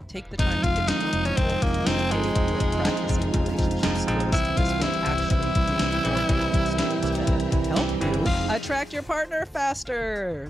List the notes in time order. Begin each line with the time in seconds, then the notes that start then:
0.38 F1 F3 G#3 C4 D#4 F4 D#5 G#5, kick, closed hi-hat
0.52 closed hi-hat
0.63 F1 F3 G#3 C4 F4, kick, closed hi-hat
0.76 closed hi-hat
0.88 F3 G#3 C4 D#4 F4, snare, closed hi-hat
1.00 closed hi-hat
1.12 F1 F3 G#3 C4 D#4, closed hi-hat
1.25 C#4, closed hi-hat
1.37 F1 F3 G#3 C4 D#4, kick, closed hi-hat
1.50 closed hi-hat
1.62 F1 F3 G#3 A#3 C4 D#4, kick, closed hi-hat
1.74 closed hi-hat
1.86 F1 F3 G#3 C4 D#4, snare, closed hi-hat
1.99 closed hi-hat
2.11 G1 F3 G#3 C4 D#4, closed hi-hat
2.24 closed hi-hat
2.35 F1 F3 G#3 C4 D#4 F5, kick, closed hi-hat
2.48 closed hi-hat
2.60 F1 F3 G#3 C4 D#4, kick, closed hi-hat
2.72 closed hi-hat
2.84 F3 G#3 C4 D#4, snare, closed hi-hat
2.97 closed hi-hat
3.09 F1 F3 G#3 C4 D#4, kick, closed hi-hat
3.22 closed hi-hat
3.34 F1 F3 G#3 C4 D#4, kick, closed hi-hat
3.46 closed hi-hat
3.58 F1 F3 G#3 C4 D#4, kick, closed hi-hat
3.71 closed hi-hat
3.83 F1 F3 G#3 C4 D#4, snare, closed hi-hat
3.96 closed hi-hat
4.07 A#1 F3 G#3 C4 D#4, closed hi-hat
4.20 closed hi-hat
4.32 C2 E3 G3 C4 E4 C5 G5, kick, closed hi-hat
4.45 closed hi-hat
4.56 C2 E3 G3 C4 E4 F4, kick, closed hi-hat
4.69 closed hi-hat
4.81 E3 G3 C4 E4 G4, snare, closed hi-hat
4.94 closed hi-hat
5.06 C2 E3 G3 C4 E4, closed hi-hat
5.18 closed hi-hat
5.30 C2 E3 G3 C4 E4, kick, closed hi-hat
5.43 closed hi-hat
5.55 C2 E3 G3 C4 E4, kick, closed hi-hat
5.67 closed hi-hat
5.79 C2 E3 G3 C4 E4, snare, closed hi-hat
5.92 closed hi-hat
6.04 A#1 E3 G3 C4 G4, closed hi-hat
6.17 closed hi-hat
6.28 C2 E3 G3 C4 E4 A#4, kick, closed hi-hat
6.41 closed hi-hat
6.53 C2 E3 G3 C4 E4, kick, closed hi-hat
6.66 closed hi-hat
6.78 E3 G3 C4 E4, snare, closed hi-hat
6.90 closed hi-hat
7.02 C2 E3 G3 C4 G4, closed hi-hat
7.15 closed hi-hat
7.27 C2 E3 G3 C4 E4, kick, closed hi-hat
7.40 closed hi-hat
7.52 C2 E3 G3 C4 E4, kick, closed hi-hat
7.64 closed hi-hat
7.76 C2 E3 G3 C4 G4, snare, closed hi-hat
7.89 closed hi-hat
8.01 G1 E3 G3 C4 E4, closed hi-hat
8.14 closed hi-hat
8.26 F1 F3 G#3 C4 D#4 F4 G#4, kick, crash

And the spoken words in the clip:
Take the time to get to know people communicate you are practicing relationship skills and this will actually make your dating experience better and help you attract your partner faster.